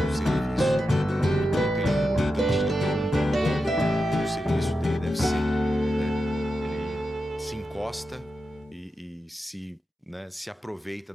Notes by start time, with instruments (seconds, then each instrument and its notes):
Already playing: grand piano D2, steel-string acoustic guitar D3 A3 C4 F#4 A4
0.15 steel-string acoustic guitar A4
0.26 grand piano B1, steel-string acoustic guitar D3 A3 C4 F#4 A4
0.58 grand piano A1, steel-string acoustic guitar D3 A3 C4 F#4 A4 C5
0.79 steel-string acoustic guitar B4
0.89 grand piano G1, steel-string acoustic guitar D3 A3 C4 F#4 A4
1.08 steel-string acoustic guitar C4 F#4 A4
1.20 grand piano F#1, steel-string acoustic guitar D3 A3 C4 F#4 G4 A4
1.52 grand piano A1, steel-string acoustic guitar D3 A3 C4 F#4 A4
1.57 steel-string acoustic guitar B4
1.84 grand piano C2, steel-string acoustic guitar D3 A3 C4 F#4 A4 D5
2.16 grand piano D2, steel-string acoustic guitar D3 A3 C4 F#4 A4
2.35 steel-string acoustic guitar C4 F#4 A4
2.39 violin D4, steel-string acoustic guitar B4
2.48 grand piano G1, steel-string acoustic guitar D3 F#3 B3 D4 G4
2.70 violin D4, steel-string acoustic guitar A4
2.80 steel-string acoustic guitar D3 F#3 B3 D4 G4
3.12 grand piano D2, steel-string acoustic guitar D3 F#3 B3 D4 G4 B4, violin D4
3.33 violin F#4, steel-string acoustic guitar D5
3.45 steel-string acoustic guitar D3 F#3 B3 D4 G4
3.65 steel-string acoustic guitar B3 D4 G4 E5, violin G4
3.77 grand piano A1, steel-string acoustic guitar C#3 E3 A3 C#4 G4
4.12 steel-string acoustic guitar C#3 E3 A3 C#4 G4
4.46 grand piano E1, steel-string acoustic guitar C#3 E3 A3 C#4 G4
4.84 steel-string acoustic guitar C#3 E3 A3 C#4 G4
5.04 steel-string acoustic guitar A3 C#4 G4
5.19 grand piano D2, steel-string acoustic guitar D3 A3 C4 F#4 F#5, violin A4
5.23 steel-string acoustic guitar A4